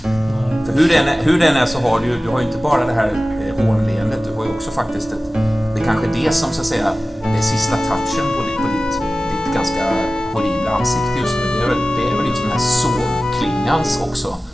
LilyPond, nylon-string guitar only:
\new Staff \with { instrumentName = "Nylon-string guitar" } { \time 4/4 \key a \major \tempo 4 = 68 a,8 cis'8 e'8 cis'8 e8 cis'8 e'8 cis'8 | a,8 d'8 e'8 d'8 a,8 e8 e'8 d'8 | a,8 cis'8 e'8 cis'8 e8 cis'8 e'8 cis'8 | b,8 gis8 d'8 gis8 b,8 b8 d'8 gis8 | }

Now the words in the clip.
Nej. För hur det, än är, hur det än är så har du ju du har ju inte bara det här eh, hånleendet, du har ju också faktiskt ett... Det är kanske det som så att säga, det är sista touchen på, ditt- på ditt, ditt ganska horribla ansikte just nu. Det är, väl, det är väl just den här sågklingans också